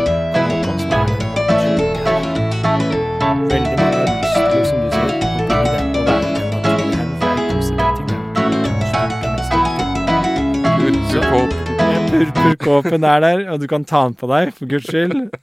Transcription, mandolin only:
0.34 B3 E4 B4 G#5
0.91 B3 E4 B4 G#5
1.48 A3 E4 C#5 A5
2.06 A3 E4 C#5 A5
2.64 A3 E4 C#5 A5
3.20 A3 E4 C#5 A5
3.78 A3 E4 D5 F#5
4.34 A3 E4 D5 F#5
4.92 A3 E4 D5 F#5
5.50 A3 E4 D5 F#5
6.06 C#4 G#4 E5 G#5
6.64 C#4 G#4 E5 G#5
7.21 B3 E4 B4 G#5
7.78 B3 E4 B4 G#5
8.36 A3 E4 C#5 F#5
8.93 A3 E4 C#5 F#5
9.50 B3 E4 B4 F#5
10.07 B3 E4 B4 F#5
10.64 C#4 G#4 E5 G#5
11.21 C#4 G#4 E5 G#5
11.79 B3 E4 B4 G#5
12.36 B3 E4 B4 G#5

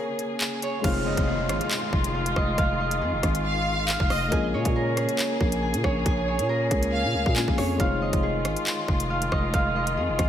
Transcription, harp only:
Already playing: G#4 A#4 C#5 G#5
0.40 G#5
0.63 C#5
0.84 F5
1.06 D#5
1.27 G#4
1.50 F4
2.14 F5
2.36 D#5
2.58 F5
2.80 D#5
3.01 G#4
3.23 F4
3.89 F5
4.10 D#5
4.32 G#5
4.54 C#5
4.76 A#4
4.97 G#4
5.63 G#5
5.84 C#5
6.06 G#5
6.28 C#5
6.49 A#4
6.71 G#4
7.36 G#5
7.59 C#5
7.80 F5
8.02 D#5
8.23 G#4
8.45 F4
9.10 F5
9.32 D#5
9.54 F5
9.76 D#5
9.97 G#4
10.19 F4

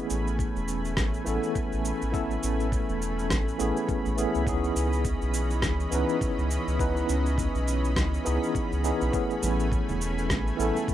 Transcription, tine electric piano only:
Already playing: E3 A3 B3 C#4 G#4
1.24 E3 A3 B3 C#4
1.29 A4
2.12 E3 A3 B3 C#4 A4
3.58 E3 A3 B3 C#4 G#4
4.16 E3 A3 B3 C#4 G#4
4.44 E3 B3 C#4 D#4
4.49 G#4
5.90 E3 B3 C#4 D#4
5.95 B4
6.79 E3 B3 C#4 D#4 B4
8.25 E3 B3 C#4 D#4 G#4
8.84 E3 B3 C#4 D#4 G#4
9.11 E3 A3 B3 C#4
9.15 G#4
10.57 E3 A3 B3 C#4
10.62 A4

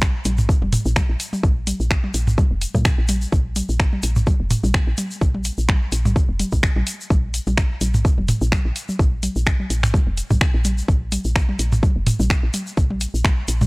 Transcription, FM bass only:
Already playing: A#1
0.25 A#1
0.62 F1
0.86 A#1
1.09 A#1
1.43 A#1
1.80 A#1
2.14 A#1
2.51 F1
2.75 A#2
2.98 A#1
3.32 A#1
3.69 A#1
4.03 A#1
4.40 F1
4.64 A#1
4.87 A#1
5.21 A#1
5.58 A#1
5.92 A#1
6.29 F1
6.52 A#1
6.76 A#1
7.10 A#1
7.47 A#1
7.81 A#1
8.18 F1
8.41 A#1
8.65 A#1
8.99 A#1
9.36 A#1
9.70 A#1
10.07 F1
10.31 A#1
10.54 A#1
10.88 A#1
11.25 A#1
11.59 A#1
11.96 F1
12.20 A#1
12.43 A#1
12.77 A#1
13.14 A#1
13.48 A#1

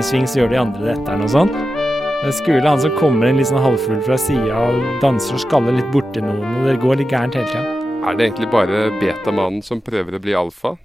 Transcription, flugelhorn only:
Already playing: G4
0.15 A4
0.36 A#4
1.06 A4
1.28 A#4
1.53 C5
1.75 D5
2.01 D5
2.49 F#5
2.69 D5
3.15 A4
3.61 G4
3.78 A#4
3.86 A4
4.35 D5
4.55 A#4
4.81 C5
5.03 A#4
5.27 A4
5.48 G4
6.19 G4
6.41 F4
6.79 A4
6.89 A#4
7.35 D#5
8.07 G4
8.22 F4
8.28 D#4
8.66 G4
8.77 C5
9.24 A4

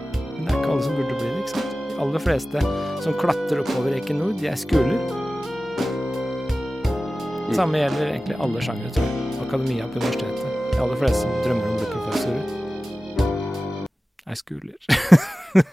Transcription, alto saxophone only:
0.53 C#5
0.89 C5
1.58 C5
2.64 D5
2.99 B4
3.69 B4
4.75 C5
5.11 G#4
5.46 A#4
5.82 C5
6.16 C5
6.51 A#4
6.87 G#4
10.04 C5
11.12 C5
11.82 G#4
12.17 G4

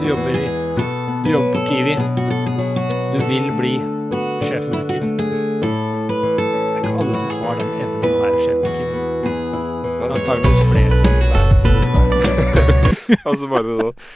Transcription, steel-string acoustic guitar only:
0.04 F#4
0.34 G#4
0.79 A4
1.25 B4
1.54 A4
2.00 G#4
2.17 F#4
2.30 A4
2.46 G#4
2.76 F#4
3.20 A4
4.12 F#4
4.42 F#4
4.73 E4
4.89 F#4
5.19 G#4
5.63 A4
6.09 B4
6.38 A4
6.84 G#4
7.01 F#4
7.14 F#4
7.30 G#4
7.60 A4
8.03 B4
8.65 F#4
9.26 G#4
10.15 C#5
10.45 B4
10.61 A4
11.05 G#4
11.21 F#4
11.65 A4
11.82 B4
12.25 D5
12.56 C#5
12.83 B4 C#5

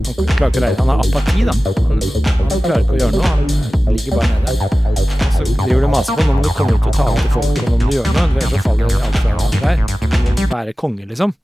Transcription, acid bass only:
0.18 G3
0.54 C3
0.67 G2
0.92 A2
1.03 G2
1.41 F2
1.52 C3
1.65 G2
1.77 A#2
1.90 A2
2.01 G2
2.15 A2
2.39 G2
2.51 G3
2.64 F3
2.75 G2
2.88 A2
3.00 G1
3.13 G3
3.24 G3
3.37 D3
3.62 G2
3.87 A2
4.11 G3
4.47 C3
4.60 G2
4.85 A2
4.96 G2
5.34 F2
5.45 C3
5.59 G2
5.70 A#2
5.83 A2
5.95 F2
6.08 A#3
6.33 G2
6.44 F2
6.57 G2
6.69 G2
6.82 A2
6.93 G1
7.06 A#2
7.18 G3
7.31 D3
7.56 G2
7.80 A2
8.05 G3
8.41 C3
8.54 G2
8.79 A2
8.90 G2
9.28 F2
9.39 C3
9.52 G2
9.64 A#2
9.77 A2
9.88 G2
10.02 A2
10.26 G2
10.37 G3

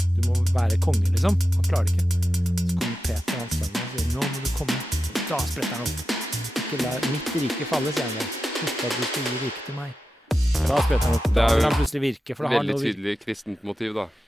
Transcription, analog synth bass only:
Already playing: F2
3.04 D#2
3.51 D#2
3.98 D#2
4.45 A#1
4.92 D#2
5.39 D#2
5.86 D#2
6.33 A#1
6.79 D#2
7.26 D#2
7.73 D#2
8.20 A#1
8.67 D#2
9.14 D#2
10.55 D#2
11.01 D#2
11.48 D#2

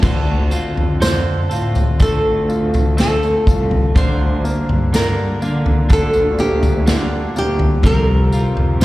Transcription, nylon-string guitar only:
1.02 C5
2.02 A4
3.00 A4
3.97 C5
4.96 A#4
5.93 A4
6.40 G4
7.38 G4
7.86 A#4

